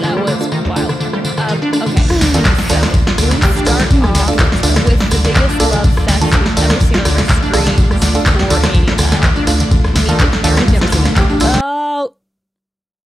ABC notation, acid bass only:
X:1
M:4/4
L:1/16
Q:"Swing 16ths" 1/4=124
K:Dphr
V:1 name="Acid bass" clef=bass
D, G, D, z E, D,, D, D, D, G, D, D, E, D D D, | D, z D, E, D z E, D, z F D, C, D, D D, D, | D, G, D, z E, D,, D, D, D, G, D, D, E, D D D, | D, z D, E, D z E, D, z F D, C, D, D D, D, |
D, G, D, z E, D,, D, D, D, G, D, D, E, D D D, | D, z D, E, D z E, D, z F D, C, D, D D, D, |]